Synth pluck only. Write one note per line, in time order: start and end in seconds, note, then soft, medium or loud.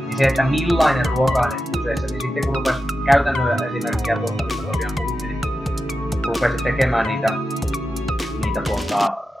0.00 0.33 D#6 loud
0.35 0.68 C#6 medium
0.70 0.79 D#6 medium
0.81 1.00 C#6 medium
1.05 1.23 B5 medium
1.28 1.71 B5 medium
1.74 2.17 D#6 loud
2.20 2.53 C#6 medium
2.55 2.64 D#6 medium
2.66 2.85 C#6 medium
2.89 3.32 D#6 medium
3.35 3.54 B5 medium
3.58 4.02 D#6 loud
4.04 4.37 C#6 medium
4.39 4.48 D#6 medium
4.51 4.69 C#6 medium
4.73 4.92 B5 medium
4.97 5.40 B5 medium
5.43 5.86 D#6 loud
5.89 6.22 C#6 medium
6.24 6.33 D#6 medium
6.35 6.54 C#6 medium
6.58 7.02 D#6 medium
7.05 7.23 B5 medium
7.28 7.71 D#6 loud
7.74 8.06 C#6 medium
8.09 8.18 D#6 medium
8.20 8.38 C#6 medium
8.43 8.62 B5 medium
8.66 9.07 B5 medium